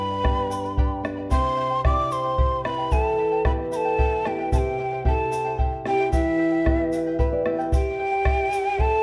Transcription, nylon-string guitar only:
0, 0, Header, 1, 2, 480
1, 0, Start_track
1, 0, Tempo, 534759
1, 1178, Time_signature, 6, 3, 24, 8
1, 8101, End_track
2, 0, Start_track
2, 0, Title_t, "Nylon-string guitar"
2, 0, Program_c, 0, 24
2, 0, Note_on_c, 0, 43, 69
2, 213, Note_on_c, 0, 59, 48
2, 219, Note_on_c, 0, 62, 44
2, 223, Note_on_c, 0, 67, 53
2, 681, Note_off_c, 0, 59, 0
2, 684, Note_off_c, 0, 67, 0
2, 685, Note_off_c, 0, 62, 0
2, 929, Note_on_c, 0, 59, 49
2, 938, Note_on_c, 0, 62, 47
2, 943, Note_on_c, 0, 67, 57
2, 1145, Note_off_c, 0, 43, 0
2, 1166, Note_off_c, 0, 59, 0
2, 1171, Note_off_c, 0, 62, 0
2, 1173, Note_off_c, 0, 67, 0
2, 1184, Note_on_c, 0, 48, 71
2, 1658, Note_on_c, 0, 60, 50
2, 1661, Note_on_c, 0, 64, 42
2, 1668, Note_on_c, 0, 67, 56
2, 2125, Note_off_c, 0, 60, 0
2, 2125, Note_off_c, 0, 64, 0
2, 2130, Note_off_c, 0, 67, 0
2, 2384, Note_on_c, 0, 60, 50
2, 2388, Note_on_c, 0, 64, 46
2, 2394, Note_on_c, 0, 67, 54
2, 2588, Note_off_c, 0, 48, 0
2, 2616, Note_off_c, 0, 60, 0
2, 2617, Note_off_c, 0, 64, 0
2, 2621, Note_off_c, 0, 67, 0
2, 2631, Note_on_c, 0, 52, 68
2, 3107, Note_on_c, 0, 59, 50
2, 3111, Note_on_c, 0, 67, 50
2, 3113, Note_on_c, 0, 64, 46
2, 3570, Note_off_c, 0, 59, 0
2, 3572, Note_off_c, 0, 67, 0
2, 3573, Note_off_c, 0, 64, 0
2, 3821, Note_on_c, 0, 59, 52
2, 3825, Note_on_c, 0, 64, 47
2, 3830, Note_on_c, 0, 67, 57
2, 4031, Note_off_c, 0, 52, 0
2, 4054, Note_off_c, 0, 59, 0
2, 4057, Note_off_c, 0, 64, 0
2, 4058, Note_off_c, 0, 67, 0
2, 4061, Note_on_c, 0, 48, 70
2, 4527, Note_on_c, 0, 60, 49
2, 4535, Note_on_c, 0, 64, 45
2, 4537, Note_on_c, 0, 67, 56
2, 5000, Note_off_c, 0, 60, 0
2, 5002, Note_off_c, 0, 64, 0
2, 5004, Note_off_c, 0, 67, 0
2, 5252, Note_on_c, 0, 60, 51
2, 5256, Note_on_c, 0, 67, 56
2, 5258, Note_on_c, 0, 64, 48
2, 5464, Note_off_c, 0, 48, 0
2, 5488, Note_off_c, 0, 60, 0
2, 5491, Note_off_c, 0, 64, 0
2, 5491, Note_off_c, 0, 67, 0
2, 5496, Note_on_c, 0, 52, 69
2, 5979, Note_on_c, 0, 59, 51
2, 5984, Note_on_c, 0, 64, 44
2, 5989, Note_on_c, 0, 67, 52
2, 6443, Note_off_c, 0, 59, 0
2, 6446, Note_off_c, 0, 64, 0
2, 6449, Note_off_c, 0, 67, 0
2, 6459, Note_on_c, 0, 71, 67
2, 6570, Note_off_c, 0, 71, 0
2, 6576, Note_on_c, 0, 74, 72
2, 6688, Note_off_c, 0, 74, 0
2, 6689, Note_on_c, 0, 59, 47
2, 6693, Note_on_c, 0, 64, 45
2, 6695, Note_on_c, 0, 67, 56
2, 6697, Note_on_c, 0, 76, 67
2, 6898, Note_off_c, 0, 52, 0
2, 6918, Note_off_c, 0, 76, 0
2, 6925, Note_off_c, 0, 59, 0
2, 6927, Note_off_c, 0, 64, 0
2, 6928, Note_off_c, 0, 67, 0
2, 8101, End_track
0, 0, End_of_file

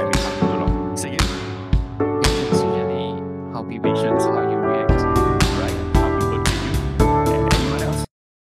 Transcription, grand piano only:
0, 0, Header, 1, 2, 480
1, 0, Start_track
1, 0, Tempo, 526917
1, 615, Time_signature, 4, 2, 24, 8
1, 7330, End_track
2, 0, Start_track
2, 0, Title_t, "Grand piano"
2, 0, Program_c, 0, 0
2, 0, Control_c, 0, 64, 127
2, 0, Note_on_c, 0, 43, 51
2, 0, Note_on_c, 0, 50, 54
2, 0, Note_on_c, 0, 62, 59
2, 0, Note_on_c, 0, 67, 55
2, 0, Note_on_c, 0, 71, 62
2, 0, Note_on_c, 0, 72, 57
2, 0, Note_on_c, 0, 73, 71
2, 255, Note_off_c, 0, 62, 0
2, 255, Note_off_c, 0, 67, 0
2, 284, Note_off_c, 0, 73, 0
2, 339, Note_off_c, 0, 43, 0
2, 339, Note_off_c, 0, 50, 0
2, 378, Note_on_c, 0, 66, 61
2, 379, Note_on_c, 0, 42, 54
2, 380, Note_on_c, 0, 62, 57
2, 381, Note_on_c, 0, 54, 54
2, 381, Note_on_c, 0, 69, 71
2, 386, Control_c, 0, 64, 0
2, 390, Note_off_c, 0, 71, 0
2, 393, Note_off_c, 0, 72, 0
2, 563, Control_c, 0, 64, 127
2, 1144, Note_off_c, 0, 66, 0
2, 1145, Note_off_c, 0, 62, 0
2, 1145, Note_off_c, 0, 69, 0
2, 1820, Note_on_c, 0, 66, 53
2, 1821, Note_on_c, 0, 62, 66
2, 1821, Note_on_c, 0, 69, 72
2, 2175, Note_off_c, 0, 62, 0
2, 2175, Note_off_c, 0, 66, 0
2, 2175, Note_off_c, 0, 69, 0
2, 2260, Note_off_c, 0, 42, 0
2, 2261, Note_off_c, 0, 54, 0
2, 2294, Note_on_c, 0, 42, 49
2, 2294, Note_on_c, 0, 49, 50
2, 2294, Note_on_c, 0, 61, 62
2, 2294, Note_on_c, 0, 69, 72
2, 2295, Note_on_c, 0, 66, 56
2, 2307, Control_c, 0, 64, 0
2, 2473, Control_c, 0, 64, 127
2, 3062, Note_off_c, 0, 61, 0
2, 3062, Note_off_c, 0, 69, 0
2, 3063, Note_off_c, 0, 66, 0
2, 3458, Note_off_c, 0, 42, 0
2, 3458, Note_off_c, 0, 49, 0
2, 3496, Note_on_c, 0, 45, 59
2, 3496, Note_on_c, 0, 61, 71
2, 3497, Note_on_c, 0, 52, 59
2, 3498, Note_on_c, 0, 69, 76
2, 3500, Note_on_c, 0, 64, 59
2, 3505, Control_c, 0, 64, 0
2, 3642, Control_c, 0, 64, 127
2, 3687, Note_off_c, 0, 61, 0
2, 3688, Note_off_c, 0, 69, 0
2, 3689, Note_off_c, 0, 64, 0
2, 3737, Note_on_c, 0, 61, 61
2, 3737, Note_on_c, 0, 66, 59
2, 3737, Note_on_c, 0, 81, 55
2, 3739, Note_on_c, 0, 64, 55
2, 3794, Note_off_c, 0, 66, 0
2, 3797, Note_on_c, 0, 67, 69
2, 3959, Note_off_c, 0, 81, 0
2, 3981, Note_on_c, 0, 78, 61
2, 4093, Note_off_c, 0, 61, 0
2, 4094, Note_off_c, 0, 64, 0
2, 4123, Note_off_c, 0, 67, 0
2, 4201, Note_off_c, 0, 78, 0
2, 4216, Note_on_c, 0, 64, 56
2, 4217, Note_on_c, 0, 67, 68
2, 4217, Note_on_c, 0, 76, 47
2, 4218, Note_on_c, 0, 61, 56
2, 4394, Note_off_c, 0, 64, 0
2, 4395, Note_off_c, 0, 61, 0
2, 4395, Note_off_c, 0, 67, 0
2, 4419, Note_off_c, 0, 45, 0
2, 4419, Note_off_c, 0, 52, 0
2, 4439, Note_off_c, 0, 76, 0
2, 4456, Note_on_c, 0, 47, 61
2, 4457, Note_on_c, 0, 62, 63
2, 4458, Note_on_c, 0, 64, 59
2, 4459, Note_on_c, 0, 67, 80
2, 4466, Control_c, 0, 64, 0
2, 4607, Control_c, 0, 64, 127
2, 4634, Note_off_c, 0, 62, 0
2, 4635, Note_off_c, 0, 64, 0
2, 4635, Note_off_c, 0, 67, 0
2, 4695, Note_on_c, 0, 62, 60
2, 4696, Note_on_c, 0, 64, 49
2, 4696, Note_on_c, 0, 66, 65
2, 5139, Note_off_c, 0, 47, 0
2, 5231, Note_off_c, 0, 62, 0
2, 5231, Note_off_c, 0, 64, 0
2, 5232, Note_off_c, 0, 66, 0
2, 5416, Note_on_c, 0, 62, 67
2, 5416, Note_on_c, 0, 64, 65
2, 5417, Note_on_c, 0, 67, 78
2, 6130, Note_off_c, 0, 62, 0
2, 6130, Note_off_c, 0, 64, 0
2, 6131, Note_off_c, 0, 67, 0
2, 6374, Note_on_c, 0, 62, 75
2, 6375, Note_on_c, 0, 69, 84
2, 6377, Note_on_c, 0, 64, 63
2, 6378, Note_on_c, 0, 45, 63
2, 6385, Control_c, 0, 64, 0
2, 6553, Note_off_c, 0, 62, 0
2, 6553, Note_off_c, 0, 69, 0
2, 6554, Note_off_c, 0, 64, 0
2, 6555, Control_c, 0, 64, 127
2, 6616, Note_on_c, 0, 69, 64
2, 6618, Note_on_c, 0, 62, 66
2, 6618, Note_on_c, 0, 64, 60
2, 7060, Note_off_c, 0, 45, 0
2, 7152, Note_off_c, 0, 62, 0
2, 7152, Note_off_c, 0, 69, 0
2, 7153, Note_off_c, 0, 64, 0
2, 7330, End_track
0, 0, End_of_file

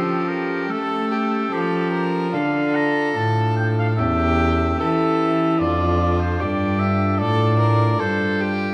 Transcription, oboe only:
0, 0, Header, 1, 2, 480
1, 0, Start_track
1, 0, Key_signature, -1, "minor"
1, 0, Tempo, 818554
1, 1370, Time_signature, 4, 2, 24, 8
1, 2812, Tempo, 803213
1, 5165, End_track
2, 0, Start_track
2, 0, Title_t, "Oboe"
2, 0, Program_c, 0, 68
2, 0, Note_on_c, 0, 69, 69
2, 167, Note_on_c, 0, 70, 74
2, 176, Note_off_c, 0, 69, 0
2, 412, Note_on_c, 0, 69, 78
2, 421, Note_off_c, 0, 70, 0
2, 895, Note_on_c, 0, 67, 78
2, 904, Note_off_c, 0, 69, 0
2, 1208, Note_off_c, 0, 67, 0
2, 1367, Note_on_c, 0, 77, 87
2, 1612, Note_on_c, 0, 82, 91
2, 1621, Note_off_c, 0, 77, 0
2, 1854, Note_on_c, 0, 81, 78
2, 1863, Note_off_c, 0, 82, 0
2, 2086, Note_off_c, 0, 81, 0
2, 2090, Note_on_c, 0, 79, 81
2, 2145, Note_off_c, 0, 79, 0
2, 2223, Note_on_c, 0, 77, 70
2, 2276, Note_off_c, 0, 77, 0
2, 2329, Note_on_c, 0, 76, 94
2, 2799, Note_off_c, 0, 76, 0
2, 2808, Note_on_c, 0, 76, 84
2, 3287, Note_on_c, 0, 74, 91
2, 3296, Note_off_c, 0, 76, 0
2, 3644, Note_off_c, 0, 74, 0
2, 3648, Note_on_c, 0, 72, 81
2, 3768, Note_on_c, 0, 74, 86
2, 3777, Note_off_c, 0, 72, 0
2, 4005, Note_on_c, 0, 76, 82
2, 4014, Note_off_c, 0, 74, 0
2, 4239, Note_on_c, 0, 74, 97
2, 4248, Note_off_c, 0, 76, 0
2, 4722, Note_on_c, 0, 72, 90
2, 4731, Note_off_c, 0, 74, 0
2, 5044, Note_off_c, 0, 72, 0
2, 5165, End_track
0, 0, End_of_file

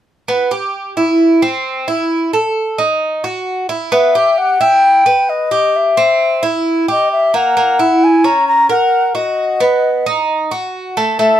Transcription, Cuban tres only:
0, 0, Header, 1, 2, 480
1, 0, Start_track
1, 0, Key_signature, 1, "minor"
1, 0, Tempo, 454545
1, 300, Time_signature, 4, 2, 24, 8
1, 12028, End_track
2, 0, Start_track
2, 0, Title_t, "Cuban tres"
2, 0, Program_c, 0, 25
2, 299, Note_on_c, 0, 59, 68
2, 533, Note_off_c, 0, 59, 0
2, 541, Note_on_c, 0, 67, 64
2, 1007, Note_off_c, 0, 67, 0
2, 1023, Note_on_c, 0, 64, 67
2, 1489, Note_off_c, 0, 64, 0
2, 1503, Note_on_c, 0, 60, 73
2, 1970, Note_off_c, 0, 60, 0
2, 1983, Note_on_c, 0, 64, 67
2, 2450, Note_off_c, 0, 64, 0
2, 2464, Note_on_c, 0, 69, 66
2, 2931, Note_off_c, 0, 69, 0
2, 2941, Note_on_c, 0, 63, 65
2, 3409, Note_off_c, 0, 63, 0
2, 3421, Note_on_c, 0, 66, 63
2, 3889, Note_off_c, 0, 66, 0
2, 3898, Note_on_c, 0, 64, 66
2, 4135, Note_off_c, 0, 64, 0
2, 4138, Note_on_c, 0, 59, 76
2, 4375, Note_off_c, 0, 59, 0
2, 4384, Note_on_c, 0, 67, 70
2, 4851, Note_off_c, 0, 67, 0
2, 4864, Note_on_c, 0, 64, 70
2, 5331, Note_off_c, 0, 64, 0
2, 5342, Note_on_c, 0, 71, 64
2, 5810, Note_off_c, 0, 71, 0
2, 5821, Note_on_c, 0, 67, 66
2, 6290, Note_off_c, 0, 67, 0
2, 6307, Note_on_c, 0, 60, 76
2, 6773, Note_off_c, 0, 60, 0
2, 6787, Note_on_c, 0, 64, 75
2, 7253, Note_off_c, 0, 64, 0
2, 7269, Note_on_c, 0, 67, 64
2, 7734, Note_off_c, 0, 67, 0
2, 7750, Note_on_c, 0, 58, 74
2, 7981, Note_off_c, 0, 58, 0
2, 7992, Note_on_c, 0, 58, 75
2, 8222, Note_off_c, 0, 58, 0
2, 8230, Note_on_c, 0, 64, 66
2, 8694, Note_off_c, 0, 64, 0
2, 8705, Note_on_c, 0, 61, 73
2, 9171, Note_off_c, 0, 61, 0
2, 9181, Note_on_c, 0, 70, 63
2, 9648, Note_off_c, 0, 70, 0
2, 9659, Note_on_c, 0, 66, 68
2, 10127, Note_off_c, 0, 66, 0
2, 10142, Note_on_c, 0, 59, 77
2, 10608, Note_off_c, 0, 59, 0
2, 10627, Note_on_c, 0, 63, 70
2, 11091, Note_off_c, 0, 63, 0
2, 11102, Note_on_c, 0, 66, 66
2, 11568, Note_off_c, 0, 66, 0
2, 11584, Note_on_c, 0, 57, 76
2, 11806, Note_off_c, 0, 57, 0
2, 11818, Note_on_c, 0, 57, 73
2, 12028, Note_off_c, 0, 57, 0
2, 12028, End_track
0, 0, End_of_file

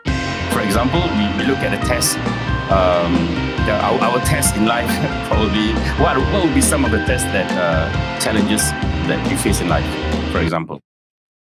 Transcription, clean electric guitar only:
0, 0, Header, 1, 2, 480
1, 0, Start_track
1, 0, Tempo, 437318
1, 78, Time_signature, 4, 2, 24, 8
1, 11508, End_track
2, 0, Start_track
2, 0, Title_t, "Clean electric guitar"
2, 0, Program_c, 0, 27
2, 86, Note_on_c, 0, 72, 88
2, 543, Note_off_c, 0, 72, 0
2, 556, Note_on_c, 0, 72, 79
2, 1029, Note_off_c, 0, 72, 0
2, 1034, Note_on_c, 0, 77, 86
2, 1483, Note_off_c, 0, 77, 0
2, 1519, Note_on_c, 0, 79, 96
2, 1988, Note_off_c, 0, 79, 0
2, 1992, Note_on_c, 0, 75, 94
2, 2244, Note_off_c, 0, 75, 0
2, 2253, Note_on_c, 0, 74, 85
2, 2481, Note_off_c, 0, 74, 0
2, 2494, Note_on_c, 0, 74, 84
2, 2714, Note_on_c, 0, 72, 88
2, 2735, Note_off_c, 0, 74, 0
2, 3689, Note_off_c, 0, 72, 0
2, 3693, Note_on_c, 0, 70, 81
2, 3923, Note_off_c, 0, 70, 0
2, 3927, Note_on_c, 0, 72, 90
2, 4407, Note_off_c, 0, 72, 0
2, 4420, Note_on_c, 0, 72, 88
2, 4889, Note_on_c, 0, 77, 103
2, 4906, Note_off_c, 0, 72, 0
2, 5357, Note_off_c, 0, 77, 0
2, 5361, Note_on_c, 0, 79, 104
2, 5596, Note_off_c, 0, 79, 0
2, 5601, Note_on_c, 0, 77, 95
2, 5841, Note_off_c, 0, 77, 0
2, 5846, Note_on_c, 0, 75, 106
2, 6077, Note_off_c, 0, 75, 0
2, 6081, Note_on_c, 0, 74, 93
2, 6567, Note_on_c, 0, 72, 90
2, 6577, Note_off_c, 0, 74, 0
2, 7527, Note_on_c, 0, 79, 91
2, 7554, Note_off_c, 0, 72, 0
2, 7752, Note_off_c, 0, 79, 0
2, 7765, Note_on_c, 0, 79, 106
2, 8231, Note_off_c, 0, 79, 0
2, 8235, Note_on_c, 0, 81, 100
2, 8462, Note_off_c, 0, 81, 0
2, 8487, Note_on_c, 0, 79, 94
2, 8703, Note_off_c, 0, 79, 0
2, 8707, Note_on_c, 0, 77, 98
2, 9427, Note_off_c, 0, 77, 0
2, 9431, Note_on_c, 0, 79, 92
2, 10111, Note_off_c, 0, 79, 0
2, 11374, Note_on_c, 0, 70, 81
2, 11508, Note_off_c, 0, 70, 0
2, 11508, End_track
0, 0, End_of_file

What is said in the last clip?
For example, we, we look at a test. Um, our, our test in life probably what what would be some of the tests that uh, challenges that you face in life? For example,